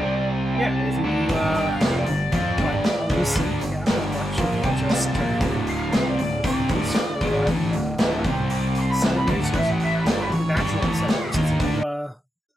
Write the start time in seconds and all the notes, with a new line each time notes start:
Already playing: D5
0.00 C2 C3 G3 C4
0.55 A5
1.04 D2 D3 A3 D4
1.29 G1 G2 D3 G3, kick, open hi-hat
1.55 open hi-hat
1.59 G5
1.73 F5
1.80 F1 F2 C3 F3, snare, open hi-hat
1.97 D5
2.06 G1 G2 D3, open hi-hat
2.31 F2 F3 C4 F4, kick, open hi-hat
2.36 D5
2.58 G1 G2 D3 G3, kick, open hi-hat
2.84 muted overdriven electric guitar stroke, muted fingered electric bass stroke, snare, open hi-hat
3.09 C#2 C#3 G#3 C#4, kick, open hi-hat
3.35 D2 D3 A3 D4, kick, open hi-hat
3.61 G1 G2 D3, open hi-hat
3.86 G1 G2 D3 G3, snare, open hi-hat
4.12 open hi-hat
4.37 A#1 A#2 F3 A#3, kick, open hi-hat
4.62 C2 C3 G3 C4 A5, kick, open hi-hat
4.89 snare, open hi-hat
5.14 A#1 A#2 F3 A#3, kick, open hi-hat
5.40 D1 D2 A2 D3, kick, open hi-hat
5.67 F5, open hi-hat
5.80 F5
5.92 C2 C3 G3 C4, snare, open hi-hat
6.08 D5
6.18 D1 D2 A2, open hi-hat
6.44 C2 C3 G3 C4 D5, kick, open hi-hat
6.69 D1 D2 A2 D3, kick, open hi-hat
6.94 muted fingered electric bass stroke, muted overdriven electric guitar stroke, snare, open hi-hat
7.21 G#1 G#2 D#3 G#3, kick, open hi-hat
7.47 A1 A2 E3 A3, kick, open hi-hat
7.73 D1 D2 A2, open hi-hat
7.98 D1 D2 A2 D3, snare, open hi-hat
8.24 C2 C3 G3 C4, kick, open hi-hat
8.50 D6, open hi-hat
8.75 C6, open hi-hat
8.90 B5
9.02 A5, snare, open hi-hat
9.17 B5
9.27 D2 D3 A3 D4 A5, kick, open hi-hat
9.43 F#5
9.52 A1 A2 E3 A3, kick, open hi-hat
9.57 E5
9.70 F#5
9.80 E5, open hi-hat
9.95 B4
10.04 G1 G2 D3 G3 A4, snare, open hi-hat
10.21 B4
10.29 A1 A2 E3 C#5, open hi-hat
10.55 G2 G3 D4 G4, kick, open hi-hat
10.82 A1 A2 E3 A3, kick, open hi-hat
11.08 muted overdriven electric guitar stroke, muted fingered electric bass stroke, snare, open hi-hat
11.34 D#2 D#3 A#3 D#4, kick, open hi-hat
11.59 D2 D3 A3 D4, kick, open hi-hat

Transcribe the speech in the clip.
Yeah, if you uh, by policy cap how much you can adjust uh, your your fees for one uh, set of users, the natural incentive is to uh,